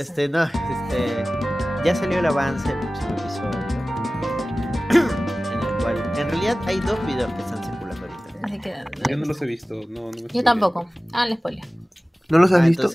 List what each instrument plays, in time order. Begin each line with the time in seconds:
0.54 fingered electric bass G1, clean electric guitar G2 A#3 A#4, kick, closed hi-hat, muted conga, maracas
0.72 closed hi-hat
0.89 clean electric guitar D4 D5, kick, closed hi-hat, low conga, maracas
0.99 fingered electric bass G2, muted conga, high conga, low conga
1.07 clean electric guitar G3, snare, closed hi-hat
1.16 fingered electric bass G2, low conga
1.25 clean electric guitar D5, closed hi-hat, maracas
1.34 fingered electric bass G1, high conga
1.41 clean electric guitar A#4 C5, closed hi-hat, muted conga
1.51 low conga
1.59 fingered electric bass G1, clean electric guitar G2 A#3, kick, closed hi-hat, high conga, maracas
1.77 clean electric guitar D5, closed hi-hat
1.86 fingered electric bass F2, muted conga
1.94 clean electric guitar D4, closed hi-hat, high conga, maracas
2.03 fingered electric bass F1, low conga
2.11 clean electric guitar G3 A#4, snare, closed hi-hat
2.21 high conga
2.29 closed hi-hat, muted conga, low conga, maracas
2.40 fingered electric bass F1, low conga
2.47 clean electric guitar A#4, closed hi-hat, high conga
2.57 fingered electric bass G1, low conga
2.64 fingered electric bass G1, clean electric guitar G2 B3 A4, kick, closed hi-hat, muted conga, maracas
2.82 clean electric guitar G4, closed hi-hat, high conga
3.00 clean electric guitar F4, kick, snare, closed hi-hat, maracas
3.09 fingered electric bass G2, muted conga, high conga, low conga
3.17 clean electric guitar G3, snare, closed hi-hat
3.26 fingered electric bass G2, low conga
3.34 clean electric guitar G4, closed hi-hat, maracas
3.44 fingered electric bass B1, high conga
3.52 clean electric guitar B4, closed hi-hat, muted conga
3.61 low conga
3.68 fingered electric bass C2, clean electric guitar C3 C4, kick, closed hi-hat, high conga, maracas
3.87 clean electric guitar A#4, closed hi-hat
3.97 fingered electric bass A2, muted conga
4.04 clean electric guitar D#4, closed hi-hat, high conga, maracas
4.14 fingered electric bass A1, low conga
4.22 clean electric guitar C3 C5, snare, closed hi-hat
4.31 high conga
4.39 clean electric guitar A#2 G4, closed hi-hat, muted conga, low conga, maracas
4.48 fingered electric bass A1, low conga
4.57 clean electric guitar A2, kick, closed hi-hat, high conga
4.66 fingered electric bass C2, low conga
4.74 fingered electric bass G1, clean electric guitar G2 G3 D4 A#4, muted clean electric guitar stroke, kick, closed hi-hat, muted conga, maracas
4.92 closed hi-hat, high conga
5.09 clean electric guitar D4 D5, kick, snare, closed hi-hat, low conga, maracas
5.17 fingered electric bass G2, muted conga, high conga, low conga
5.27 clean electric guitar G3, snare, closed hi-hat
5.36 fingered electric bass G2, low conga
5.44 clean electric guitar D5, closed hi-hat, maracas
5.54 fingered electric bass G1, high conga
5.62 clean electric guitar A#4 C5, closed hi-hat, muted conga
5.71 low conga
5.79 fingered electric bass G1, clean electric guitar G2 A#3, kick, closed hi-hat, high conga, maracas
5.97 clean electric guitar D5, closed hi-hat
6.05 fingered electric bass F2, muted conga
6.14 clean electric guitar D4, closed hi-hat, high conga, maracas
6.23 fingered electric bass F1, low conga
6.33 clean electric guitar G3 A#4, snare, closed hi-hat
6.41 high conga
6.49 closed hi-hat, muted conga, low conga, maracas
6.59 fingered electric bass F1, low conga
6.67 clean electric guitar A#4, closed hi-hat, high conga
6.76 fingered electric bass G1, low conga
6.84 fingered electric bass G1, clean electric guitar G2 G3 B3 F4 A4 B4, kick, closed hi-hat, muted conga, maracas
6.93 maracas
7.02 clean electric guitar G4, closed hi-hat, high conga
7.19 clean electric guitar F4, kick, snare, closed hi-hat, maracas
7.28 fingered electric bass G2, muted conga, high conga, low conga
7.37 clean electric guitar G3, snare, closed hi-hat, low conga
7.46 fingered electric bass G2
7.56 clean electric guitar G4, closed hi-hat, maracas
7.63 fingered electric bass B1, high conga
7.73 clean electric guitar B4, closed hi-hat, muted conga, low conga
7.83 low conga
7.91 fingered electric bass C2, clean electric guitar C3 G3 C4 D#4 G4, kick, snare, high conga, maracas
8.09 clean electric guitar A#4, snare
8.18 fingered electric bass A2, muted conga
8.26 clean electric guitar D#4, snare, high conga, low conga, maracas
8.36 fingered electric bass A1, low conga, maracas
8.41 clean electric guitar G3 C5, snare, low conga, maracas
8.53 high conga, low conga
8.61 clean electric guitar G4, snare, muted conga, maracas
8.71 fingered electric bass A1, low conga
8.79 clean electric guitar G4, snare, high conga, low conga, maracas
8.88 fingered electric bass C2, low conga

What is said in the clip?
Este, no, este. Ya salió el avance del próximo episodio. en el cual. En realidad hay dos videos que están circulando ahorita. Así que, Yo no los he visto. No, no me Yo tampoco. Ah, el spoiler. ¿No los has Ah, visto?